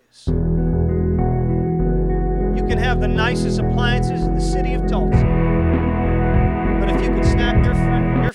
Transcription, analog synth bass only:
0.27 E1
0.73 E1
1.18 E1
1.79 F#1
2.70 E1
3.15 E1
3.61 E1
4.22 F#1
5.13 E1
5.58 E1
6.03 E1
6.64 F#1
7.55 E1
8.00 E1

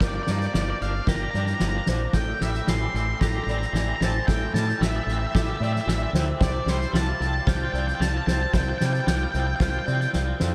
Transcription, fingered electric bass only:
0.00 G1
0.28 G2
0.54 G1
0.81 G1
1.07 G1
1.34 G2
1.61 G1
1.88 A#1
2.13 A1
2.41 A1
2.67 A1
2.94 A1
3.21 A1
3.46 A1
3.73 A1
4.00 A1
4.28 A1
4.53 A2
4.80 A1
5.06 A1
5.35 A1
5.60 A2
5.87 A1
6.13 D2
6.40 C2
6.66 C2
6.93 C2
7.20 C2
7.47 C2
7.73 C2
8.00 C2
8.27 C2
8.54 C2
8.81 C3
9.07 C2
9.34 C2
9.60 C2
9.87 C3
10.14 C2
10.41 F2

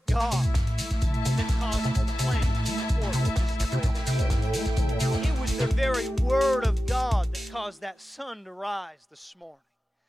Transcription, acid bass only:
0.08 A2
0.32 C3
0.44 A1
0.55 A2
0.79 A3
1.02 C3
1.14 A2
1.25 C3
1.38 A1
1.72 A1
1.84 C3
1.96 A2
2.19 C3
2.31 A1
2.43 A2
2.66 A3
2.90 C3
3.02 A2
3.13 C3
3.25 A1
3.60 A1
3.72 C3
3.83 A2
4.07 C3
4.19 A1
4.30 A2
4.54 A3
4.77 C3
4.89 A2
5.00 C3
5.13 A1
5.47 A1
5.59 C3

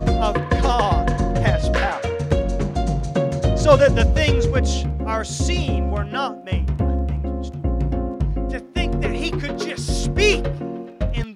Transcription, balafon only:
0.07 F#4 A#4
0.35 D#4 F#4
0.51 A#4 C#5
0.63 F#4 A#4
1.36 A#4 C#5
1.47 C5 D#5
2.04 C#5 F5
2.32 F#4 A#4
2.60 F4 G#4
3.16 F#4 A#4
3.44 A#4 C#5
4.16 A#4 C#5
4.28 F#4 A#4
9.04 F4 G#4
9.32 D#4 F#4
9.49 A#4 C#5
9.60 F4 G#4
10.33 F#4 A#4
10.45 A#4 C#5
11.01 C5 D#5

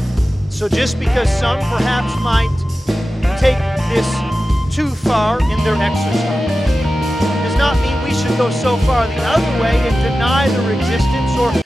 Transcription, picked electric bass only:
0.00 B1
0.17 G1
0.71 E1
1.25 F1
1.61 A1
1.79 C2
2.15 A1
2.33 F1
2.88 A1
3.42 F1
3.77 A1
3.96 C2
4.31 A1
4.50 F1
5.03 A1
5.40 D#2
5.58 D#2
5.94 G2
6.11 A#2
6.47 G2
6.66 D#2
7.20 G2
7.74 D#2
8.10 G2
8.28 A#2
8.64 G2
8.82 D#2
9.36 B1
9.90 C2
10.26 E2
10.44 G2
10.81 E2
10.99 C2
11.52 E2

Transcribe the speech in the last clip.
And so, just because some perhaps might uh, take this too far in their exercise, does not mean we should go so far the other way and deny their existence or